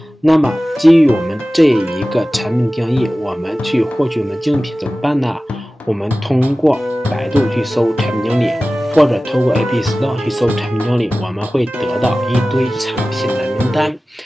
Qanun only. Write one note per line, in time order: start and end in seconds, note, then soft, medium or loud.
0.45 1.15 B4 medium
0.77 1.75 D5 medium
1.09 1.40 C5 medium
1.40 1.78 C5 medium
1.72 2.35 A4 soft
1.72 1.79 B4 medium
1.80 1.93 B4 medium
1.87 2.93 C5 medium
2.36 5.45 A4 medium
6.73 7.36 B4 medium
7.31 7.43 C5 soft
7.37 8.04 B4 medium
7.98 9.03 C5 medium
8.30 9.22 E5 medium
8.61 9.60 D5 medium
9.25 9.61 C5 medium
9.55 10.65 B4 medium
9.87 10.24 A4 medium
10.18 10.24 G#4 medium
10.24 10.33 G#4 soft
10.33 10.42 G#4 medium
10.42 10.47 G#4 soft
10.48 10.55 G#4 medium
10.56 10.63 G#4 soft
10.63 11.85 G#4 medium
11.67 11.80 C5 medium
11.74 12.13 B4 medium
12.07 12.42 C5 medium
12.36 13.03 B4 medium
12.66 13.60 A4 medium
12.97 13.05 C5 medium
13.05 13.12 C5 medium
13.13 13.20 C5 medium
13.20 13.28 C5 medium
13.28 13.35 C5 medium
13.35 13.42 C5 medium
13.43 13.91 C5 medium
13.61 13.91 A4 medium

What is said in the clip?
那么基于我们这一个产品定义，我们去获取我们竞品怎么办呢？我们通过百度去搜产品经理，或者通过 App Store 去搜产品经理，我们会得到一堆产品的名单。